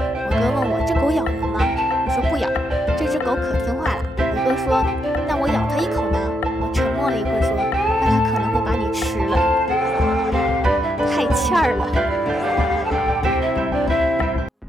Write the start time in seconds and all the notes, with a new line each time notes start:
Already playing: C3
0.00 E4 C5 D5 E5 G5
0.15 E4 C5 G5
0.30 A2 E4 A4 C5 E5 A5, bombo low
0.48 D5
0.62 E4 C5 E5 A5, bombo rim
0.66 E5
0.79 E4 C5 A5, bombo low
0.95 E4 C5 E5 A5, bombo low
1.26 E4 C5 E5 A5, bombo rim, bombo low
1.42 E4 C5 A5, bombo low
1.59 C3 E4 A#4 C5 E5 G5, bombo low
1.76 A5
1.91 E4 C5 E5 G5, bombo rim
2.06 E4 C5 G5, bombo low
2.21 E4 C5 E5 G5, bombo low
2.39 C5
2.54 E4 C5 E5 G5, bombo rim, bombo low
2.69 E4 C5 D5 G5, bombo low
2.87 F2 A4 C5 F5, bombo low
3.03 D4 C5
3.19 F4 A4 C5 F5, bombo rim
3.36 C5 F5, bombo low
3.53 A4 C5 F5, bombo low
3.85 A4 C5 F5, bombo rim, bombo low
4.01 C5 F5, bombo low
4.17 C3 E4 G4 C5 E5 G5, bombo low
4.34 G4 G5
4.50 E4 C5 E5 G5, bombo rim
4.67 E4 A4 C5 G5 A5, bombo low
4.82 E4 G4 C5 E5 G5, bombo low
4.86 G5
5.02 D4 D5
5.15 E4 C5 E5 G5, bombo rim, bombo low
5.31 E4 C5 E5 G5, bombo low
5.47 A2 E4 A4 C5 E5 A5, bombo low
5.65 D4 D5
5.79 E4 A4 C5 D5 E5 A5, bombo rim
5.95 E4 C5 A5, bombo low
6.11 E4 C5 E5 A5, bombo low
6.43 E4 C5 E5 A5, bombo rim, bombo low
6.59 E4 C5 A5, bombo low
6.75 C3 E4 A#4 C5 E5 G5, bombo low
6.93 G4 E5
7.08 E4 C5 E5 G5, bombo rim
7.24 E4 G4 C5 E5 G5, bombo low
7.40 E4 C5 E5 G5, bombo low
7.56 A4 G5
7.72 E4 A4 C5 E5 G5 A5, bombo rim, bombo low
7.88 E4 C5 G5, bombo low
8.05 A2 E4 A4 C5 E5 A5, bombo low
8.37 E4 C5 E5 A5, bombo rim
8.53 E4 C5 A5, bombo low
8.69 E4 C5 E5, bombo low
8.73 A5
9.02 E4 C5 E5 A5, bombo rim, bombo low
9.18 E4 C5 A5, bombo low
9.28 C5 C6
9.34 F2 A4 C5 F5 A5, bombo low
9.68 C3 A4 C5 F5 G5
9.85 C5 F5
9.99 A3 A4 C5 F5, bombo low
10.31 C3 G4 A4 C5 F5, bombo low
10.48 C5 F5, bombo low
10.64 G2 D4 G4 B4 D5 G5 B5, bombo low
10.81 E4 E5
10.97 D3 D4 B4 D5 G5 B5
11.14 B4 D5 B5
11.29 B3 B4 D5 G5 B5, bombo low
11.61 D3 B4 G5, bombo low
11.65 D5 B5
11.77 D5 B5, bombo low
11.81 B4
11.93 G2 F4 G4 B4 D5 E5 F5 G5, bombo low
12.09 E4 D5
12.26 D3 G4 D5 F5 G5
12.41 G4 F5 G5
12.45 G4 D5
12.57 B3 G4 D5 F5 G5, bombo low
12.84 C5 A5
12.90 D3 G4 A4 D5 F5 G5, bombo low
13.07 G4 D5 G5, bombo low
13.23 C3 E4 G4 C5 E5 G5, bombo low
13.40 E4 E5
13.55 G3 E4 C5 E5 G5, bombo low
13.71 D4 E4 C5 D5 G5, bombo low
13.86 E4 C5 E5, bombo low
13.90 E4 G5
14.19 G3 E4 C5 E5 G5, bombo rim, bombo low
14.35 E4 C5 G5, bombo low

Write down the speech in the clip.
我哥问我：“这狗咬人吗？”我说：“不咬。”这只狗可听话了。我哥说：“那我咬他一口呢？”我沉默了一会儿，说：“那他可能会把你吃了。”太欠儿了。